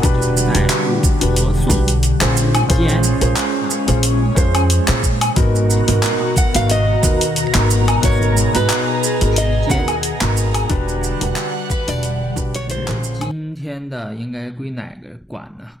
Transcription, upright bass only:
0.03 0.44 E1 loud
0.55 0.64 E1 medium
1.21 1.61 E1 medium
1.70 2.10 B1 loud
2.21 2.61 A#1 medium
2.70 3.10 A#1 medium
3.21 3.31 A#1 medium
3.88 4.27 A#1 medium
4.37 4.77 F2 medium
4.88 5.27 A#2 medium
5.36 5.77 G#1 loud
5.88 5.97 G#1 medium
6.55 6.94 G#1 medium
7.03 7.44 D#2 medium
7.55 7.94 G#1 medium
8.03 8.44 G#1 medium
8.55 8.64 G#1 medium
9.22 9.61 G#1 medium
9.70 10.10 D#2 loud
10.21 10.61 G#1 medium
10.70 11.10 E1 loud
11.21 11.31 E1 medium
11.88 12.27 E1 loud
12.37 12.77 B1 medium
12.88 13.27 A#1 medium

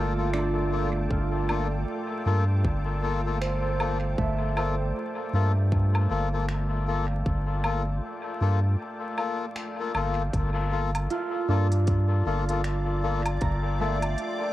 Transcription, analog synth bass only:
0.00 1.07 G1 loud
1.11 1.85 G1 loud
2.26 2.66 G2 loud
2.64 4.15 G1 medium
4.18 4.92 G1 loud
5.33 6.08 G2 medium
6.10 7.23 G1 loud
7.26 8.00 G1 loud
8.41 8.76 G2 medium
9.95 10.30 G1 medium
10.34 11.08 G1 loud
11.49 12.23 G2 medium
12.26 13.38 G1 loud
13.42 14.15 G1 loud

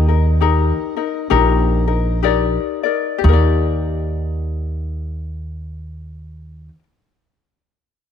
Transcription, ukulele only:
0.08 0.40 D#4 soft
0.08 0.41 A#4 medium
0.41 0.96 D#4 medium
0.41 0.95 G4 medium
0.41 0.95 A#4 medium
0.96 1.29 D#4 medium
0.96 1.30 A#4 medium
1.30 1.87 D#4 medium
1.30 1.87 G4 medium
1.30 1.86 A#4 loud
1.87 2.22 D#4 soft
1.87 2.22 A#4 medium
2.23 2.84 D#4 medium
2.23 2.83 G4 medium
2.23 2.83 A#4 medium
2.23 2.82 D5 medium
2.83 3.23 D#4 soft
2.83 3.24 A#4 medium
2.83 3.23 D5 medium
3.18 6.68 G4 medium
3.24 6.74 D#4 medium
3.29 6.79 A#4 medium
3.33 6.83 D5 medium

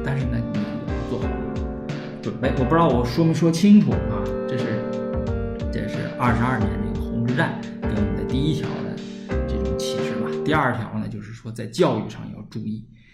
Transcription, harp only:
0.00 0.87 D#3 loud
0.00 0.88 A#3 medium
0.00 0.89 C4 medium
0.00 0.89 G4 loud
0.88 1.27 D#3 medium
0.88 1.20 A#3 medium
0.88 1.20 C4 medium
0.88 1.20 G4 medium
1.22 2.42 D3 medium
1.22 2.43 A3 medium
1.22 2.43 C4 medium
1.22 2.44 F#4 loud
2.43 2.58 D3 loud
2.43 2.59 A3 medium
2.43 2.59 C4 medium
2.43 2.60 F#4 loud
2.59 3.97 D3 loud
2.59 3.26 A3 medium
2.59 3.26 C4 medium
2.59 3.26 F#4 loud
3.91 4.58 G3 medium
3.91 4.55 A#3 medium
3.91 4.55 D4 medium
3.91 4.55 A4 loud
4.59 6.26 G3 medium
4.59 6.27 A#3 medium
4.59 6.27 D4 medium
4.59 6.28 A4 loud
6.27 6.60 G3 medium
6.27 6.59 A#3 medium
6.27 6.59 D4 medium
6.27 6.59 A4 medium
6.61 7.81 G3 medium
6.61 7.83 A#3 medium
6.61 7.83 D4 loud
6.61 7.83 A4 loud
7.82 7.94 G3 medium
7.82 7.94 A#3 medium
7.82 7.95 D4 medium
7.82 7.95 A4 loud
7.95 9.36 G3 loud
7.95 9.29 A#3 medium
7.95 9.35 D4 medium
7.95 9.36 A4 loud
9.29 9.96 D#3 medium
9.29 9.93 A#3 medium
9.29 9.93 C4 medium
9.29 9.94 G4 loud
9.97 10.59 D#3 loud
9.97 10.59 A#3 medium
9.97 10.59 C4 medium
9.97 10.59 G4 loud

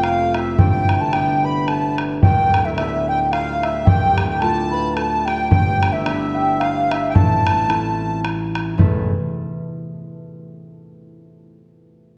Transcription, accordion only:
0.03 0.35 F5 medium
0.34 0.59 E5 medium
0.58 0.68 G5 medium
0.70 0.80 G5 medium
0.81 1.02 G5 medium
1.01 1.14 A5 medium
1.13 1.45 G5 medium
1.45 1.69 B5 medium
1.68 1.97 A5 medium
2.23 2.63 G5 medium
2.66 2.76 E5 medium
2.78 3.06 E5 medium
3.09 3.20 G5 medium
3.33 3.64 F5 medium
3.63 3.88 E5 medium
3.87 4.27 G5 medium
4.30 4.41 G5 medium
4.42 4.95 A5 loud
4.96 5.28 A5 medium
5.27 5.49 G5 medium
5.50 5.91 G5 loud
5.93 6.05 E5 medium
6.06 6.62 E5 medium
6.60 6.92 F5 medium
6.92 7.08 E5 medium
7.10 7.15 G5 medium
7.15 8.21 A5 medium

